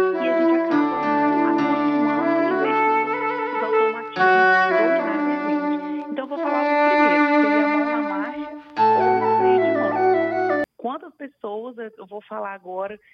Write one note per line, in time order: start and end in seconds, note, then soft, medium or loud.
0.00 1.30 F#3 medium
0.00 0.10 F#4 medium
0.00 0.14 F#4 medium
0.13 0.73 E4 medium
0.13 0.61 E4 medium
0.61 0.72 E4 medium
0.71 1.57 D3 medium
0.71 1.60 D4 medium
0.71 1.32 D4 medium
1.03 2.19 A3 soft
1.31 1.36 F#4 medium
1.35 1.62 E4 medium
1.58 3.32 D3 medium
1.58 2.19 D4 medium
1.63 2.22 D4 medium
2.18 2.47 E4 medium
2.18 2.52 E4 loud
2.45 2.58 F#4 medium
2.51 2.66 F#4 medium
2.59 3.00 A4 medium
2.64 3.05 A4 medium
3.05 3.15 A4 medium
3.13 3.23 B4 medium
3.21 3.32 A4 medium
3.30 3.40 B4 medium
3.39 3.48 A4 medium
3.47 3.56 B4 medium
3.54 3.62 A4 medium
3.61 3.69 B4 medium
3.68 3.88 A4 medium
3.68 3.74 B4 medium
3.73 3.90 A4 medium
4.16 5.86 F#3 medium
4.16 4.74 F#4 medium
4.16 4.73 F#4 loud
4.71 5.01 E4 loud
4.71 5.04 E4 medium
4.99 6.14 D4 medium
4.99 6.16 D4 medium
6.35 6.45 E4 medium
6.44 8.47 D4 loud
6.44 6.50 E4 medium
6.49 8.44 D4 loud
8.77 10.51 A2 medium
8.77 8.98 A4 medium
8.77 9.02 A5 loud
8.96 9.18 F#4 medium
9.00 9.18 F#5 medium
9.17 9.36 A4 medium
9.17 9.25 B5 medium
9.24 9.42 A5 medium
9.37 9.58 F#4 medium
9.37 9.60 F#5 medium
9.58 9.63 F#4 medium
9.58 9.77 E5 medium
9.62 9.79 E4 medium
9.75 9.96 D4 medium
9.75 9.93 D5 medium
9.92 10.16 F#4 medium
9.92 10.15 F#5 medium
9.92 9.97 A5 medium
10.14 10.33 E4 medium
10.14 10.33 E5 medium
10.31 10.50 F#4 medium
10.31 10.51 F#5 medium
10.49 10.64 D4 medium
10.49 10.53 E4 soft
10.49 10.64 D5 medium